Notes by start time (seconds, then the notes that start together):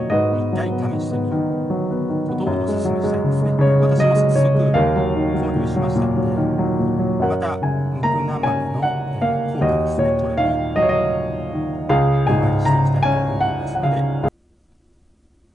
Already playing: A#2 D#3 F#3 C#5 D#5
0.10 G#2 F#4 B4 D#5
0.32 B3
0.53 F#3
0.72 B3
0.92 D#3
1.11 B3
1.31 D#3
1.50 B3
1.70 F#3
1.91 B3
2.09 D#3
2.29 B3
2.47 F#2
2.68 G#3
2.85 F#3
3.04 G#3
3.24 C#3
3.42 G#3
3.59 C#3 C#5
3.80 G#3
3.98 F#3 D#5
4.16 G#3
4.35 C#3 C#5
4.54 G#3
4.74 D#2 A#4 F5
4.96 F#3
5.16 D#3
5.34 F#3
5.56 A#2
5.76 F#3
5.96 A#2
6.17 F#3
6.37 D#3
6.58 F#3
6.79 A#2
6.99 F#3
7.20 F#2 A#4 F#5
7.62 C#3 G#5
8.03 A#3 A#5
8.43 C#4 G#5
8.83 F#5
9.22 A#3 F5
9.61 D#2 F#4 D#5
9.98 A#2 C#5
10.37 D#3 F5
10.76 F#3 D#5
10.82 C#5
10.89 D#5
11.53 D#3
11.89 C#2 G#4 F5
12.27 G#2 G#5
12.65 C#3 A#5
13.03 C#4 G#5
13.41 F#5
13.75 F#5
13.83 C#3 F5
14.23 C#2 G#4 F5